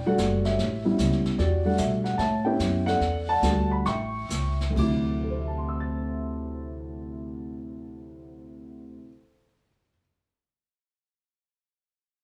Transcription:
Already playing: E1 B4
0.06 G3 A3 D4 F#4 A4 D5 F#5
0.18 F#1, snare, hi-hat pedal
0.45 G4 C#5 E5, snare
0.59 A1, brush sweep, snare
0.85 G3 B3 C#4 E4
0.98 C#2, snare, hi-hat pedal
1.12 snare
1.25 muted upright bass stroke, snare
1.38 E2 F#4 G4 D5, brush sweep, snare
1.65 G3 A3 D4 F#5
1.78 B2 E5, snare, hi-hat pedal
2.04 F#5, snare
2.18 A2 C#5 E5 A5, brush sweep, snare
2.45 B3 C#4 E4 G4 B4 C#5 G5
2.59 F#2, snare, hi-hat pedal
2.86 A4 D5 F#5, snare
3.00 E2, brush sweep, snare
3.29 D5 F#5 A5
3.42 D2 G3 A3 D4 F#4, snare, hi-hat pedal
3.71 B5
3.85 A1 E5 G5 C#6, brush sweep, snare
4.29 C#2, snare, hi-hat pedal
4.61 snare
4.70 D2
4.74 D2 C3 F#3, kick, crash
4.78 E4 D6
5.23 A4
5.30 C5
5.39 E5
5.47 A5
5.58 C6
5.69 E6
5.80 A6

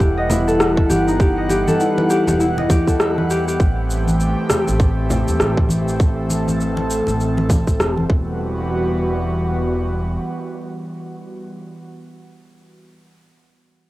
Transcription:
Already playing: E1 E3 G3 B3 E4 A4 B4 E5 F#5
0.00 G4, kick, muted conga, shaker
0.17 D#5
0.30 E4, low conga, shaker
0.48 A4, shaker
0.60 E4, cross-stick, shaker
0.77 A4, kick
0.90 G1 G4, high conga, shaker
1.07 D#4, shaker
1.20 G4, kick, shaker
1.38 D#5
1.49 G4, muted conga, shaker
1.68 A4, high conga, shaker
1.80 E4, shaker
1.98 B4, muted conga
2.10 G4, shaker
2.27 E1 G4, muted conga, shaker
2.40 E4, shaker
2.58 D#5, muted conga
2.70 E2 G4, kick, high conga, low conga, shaker
2.87 A4, kick, shaker
3.00 E5, cross-stick, shaker
3.18 B4, high conga
3.30 G4, shaker
3.48 G4, shaker
3.59 A1 A3 C4 G4, kick, shaker
3.90 shaker
4.07 high conga, shaker
4.20 shaker
4.50 cross-stick, low conga, shaker
4.68 A1, shaker
4.80 kick, muted conga, shaker
5.10 low conga, shaker
5.28 D#2, shaker
5.40 A1, cross-stick, shaker
5.57 kick
5.69 high conga, shaker
5.88 shaker
6.00 A4, kick, shaker
6.30 muted conga, shaker
6.48 high conga, shaker
6.61 shaker
6.77 muted conga
6.90 shaker
7.07 A1, muted conga, shaker
7.20 shaker
7.37 muted conga, high conga
7.49 kick, high conga, low conga, shaker
7.67 kick, shaker
7.80 E1, cross-stick, shaker
7.97 high conga
8.10 E1 E3 G3 B3 F#4, kick

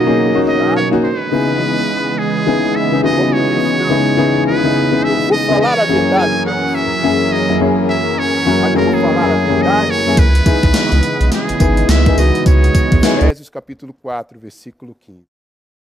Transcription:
Already playing: B2 F#3 A#3 C#4 D#4 F4 F#4 D#5
0.06 A#3 C#4 D#4 G#4
0.34 A#3 C#4 D#4 F#4
0.48 D#5
0.76 C#5
0.91 A#3 C#4 D#4 F#4
1.03 C#3 E3 G#3 B3 B4 D#5
1.31 C#3 B3 D#4 E4 G#4
2.18 G#4
2.46 C#3 B3 D#4 E4 G#4
2.76 E5
2.92 C#3 B3 D#4 E4 G#4
3.03 C#3 B3 D#4 E4 F#4 D#5
3.11 G#4
3.33 C#5
3.89 C#3 B3 D#4 E4 G#4
4.17 C#3 B3 D#4 E4 G#4
4.47 B4
4.63 C#3 B3 D#4 E4 G#4
4.92 C#3 B3 D#4 E4 G#4
5.04 E5
5.32 D#5
5.49 C#3 B3 D#4 E4 G#4
5.60 E3 F#3 C#4 G#4 A#4 C#5
5.88 F#2 A#3 C#4 E4 G#4
6.18 G#5
6.46 F#5
6.75 E5
7.03 F#2 A#3 C#4 E4 G#4
7.32 D#5
7.49 F#2 A#3 C#4 E4 G#4
7.60 F#2 A#3 C#4 E4 G#4
7.90 E5
8.19 C#5
8.46 F#2 A#3 C#4 E4 F#4
8.74 F#2 A3 C#4 E4 G#4 A#4
8.81 A#3
8.94 G#4
9.21 F#2 A#3 C#4 E4 G#4
9.49 F#2 A#3 C#4 E4 G4
9.57 G#4
9.62 D#5
9.90 C#5
10.07 F#2 A#3 C#4 E4 G#4
10.17 C#2 C#3 G#3 B3 B4 D#5, kick, closed hi-hat, tambourine
10.35 closed hi-hat
10.46 B3 D#4 E4 G#4, kick, closed hi-hat, tambourine
10.63 B1, kick, closed hi-hat
10.74 snare, closed hi-hat, tambourine
10.92 C#2, closed hi-hat
11.03 closed hi-hat
11.21 B1, closed hi-hat
11.32 G#4, snare, closed hi-hat, tambourine
11.49 G#1, closed hi-hat
11.60 G#1 B3 D#4 E4 G#4, kick, closed hi-hat, tambourine
11.77 closed hi-hat
11.88 C#2 E5, snare, closed hi-hat, tambourine
12.06 B3 D#4 E4 G#4, kick, closed hi-hat
12.17 C#2 B3 D#4 E4 F#4 D#5, open hi-hat, tambourine
12.35 closed hi-hat
12.46 C#2 C#5, kick, closed hi-hat, tambourine
12.64 closed hi-hat
12.75 kick, closed hi-hat, tambourine
12.92 B1, kick, closed hi-hat
13.03 B3 D#4 E4 G#4, snare, closed hi-hat, tambourine
13.21 C#2, closed hi-hat

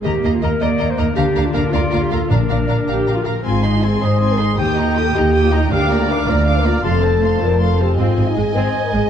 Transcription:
Already playing: D#4
0.04 D#2 D#3 A#3 G4 D#5 A#5
0.24 D#2 A#3 D#4 D#5 A#5
0.34 F4
0.41 D#2 A#3 A#4 D#5 A#5
0.61 D#2 A#3 D5 D#5 A#5
0.79 D#2 A#3 A#4 D#5 A#5
0.90 C5
0.97 D#2 A#3 D#4 A#4 D#5 A#5
1.16 D2 D3 A#3 D4 G4 F5 A#5
1.35 D2 A#3 F5 A#5
1.46 F4
1.54 D2 A#3 A#4 F5 A#5
1.72 D2 A#3 F4 D5 F5 A#5
1.92 D2 A#3 A#4 F5 A#5
2.02 G4
2.11 D2 A#3 F4 A4 F5 A#5
2.30 A#1 A#2 D4 A#4 F5 A#5
2.49 A#1 D4 F5 A#5
2.68 A#1 D4 A#4 F5 A#5
2.88 A#1 G4 D5 F5 A#5
3.07 A#1 A#4 F5 A#5
3.17 F4
3.26 A#1 F4 A#4 F5 A#5
3.44 G#1 G#2 C4 F4 G#5 C6
3.64 D#4 G#4 G#5 C6
3.75 D#4
3.82 C4 G4 G#4 G#5 C6
4.01 G#1 G#2 D#4 G#4 C5 D#5 G#5 C6
4.20 C4 D#4 G#5 C6
4.32 A#4
4.39 D#4 G#4 C5 G#5 C6
4.58 D#2 D#3 G4 G5 D#6
4.77 D#4 G4 D#5 A#5
4.87 G4
4.97 F4 G4 A4 G5 D#6
5.15 D#2 D#4 G4 D#5 A#5
5.34 D#4 G4 G5 D#6
5.44 F4
5.52 D#4 A#4 D#5 A#5
5.71 D2 D4 G4 A#4 F5 D6
5.89 A#3 F4 D5 A#5
6.00 F4
6.09 D4 D#4 A#4 F5 D6
6.27 D2 A#3 F4 D5 F5 A#5
6.47 A#3 D4 F5 D6
6.57 A#4
6.65 A#3 F4 A#4 D5 A#5
6.84 F1 F2 A3 A4 F5 A5 C6
7.03 C4 F4 C5 A5
7.22 A3 D#4 F5 C6
7.41 F1 F2 C4 F4 A#4 C5 D5 A5
7.60 A3 C4 A4 F5 C6
7.71 C5
7.79 C4 G4 A4 C5 F5 A5
7.97 G#1 G#2 C4 F4 D#5 G#5
8.17 G#1 G#2 C4 D#4
8.28 D#4
8.36 G#1 G#2 G#3 G#4
8.55 G#1 G#2 C4 D#4 C5 G#5
8.74 C4
8.83 A#4
8.92 G#1 G#2 G#3 G#4

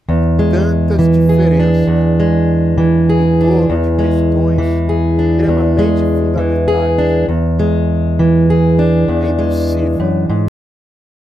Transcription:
0.09 E2
0.39 G#3
0.99 E3
1.29 G#4
1.59 D4
1.87 E2
2.20 G#3
2.78 E3
3.10 G#4
3.41 D4
3.70 E2
3.99 G#3
4.58 E3
4.89 G#4
5.19 D4
5.48 E2
5.79 G#3
6.38 E3
6.68 G#4
6.98 D4
7.28 E2
7.59 G#3
8.19 E3
8.50 G#4
8.79 D4
9.08 E2
9.39 G#3
10.00 F#2
10.30 G#2

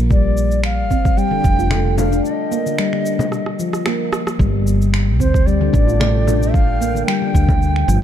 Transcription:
Already playing: A#1
0.10 G3 D5, kick, shaker
0.37 shaker
0.51 shaker
0.64 F5, finger snap, shaker
0.91 F1 C4, kick, shaker
1.05 kick, shaker
1.17 G3 G5, shaker
1.31 D3
1.44 F1, kick, shaker
1.59 F4, shaker
1.70 A3, finger snap, frame drum, shaker
1.98 D4 F5, frame drum, shaker
2.12 D4, shaker
2.25 D#5, shaker
2.52 A#3, shaker
2.66 D3, shaker
2.79 G3, finger snap, shaker
2.93 D3, finger snap
3.06 shaker
3.19 frame drum, shaker
3.32 cross-stick, shaker
3.46 cross-stick
3.59 F3, shaker
3.73 cross-stick, shaker
3.86 A#3, finger snap, cross-stick, shaker
4.13 cross-stick, shaker
4.27 cross-stick, shaker
4.39 G1 G3 G5, kick, shaker
4.67 shaker
4.82 shaker
4.94 finger snap, shaker
5.20 D2 C4 C5, kick, shaker
5.34 kick, shaker
5.47 G3 D5, shaker
5.61 D3
5.73 A1 D4, kick, shaker
5.87 F4, shaker
6.00 A3, finger snap, frame drum, shaker
6.27 D4, frame drum, shaker
6.43 shaker
6.53 F5, kick, shaker
6.81 A#3, shaker
6.95 D3, shaker
7.06 G3 G5, finger snap, shaker
7.22 D3
7.34 D2, kick, shaker
7.49 kick, frame drum, shaker
7.62 shaker
7.76 finger snap
7.88 G1 F3, shaker

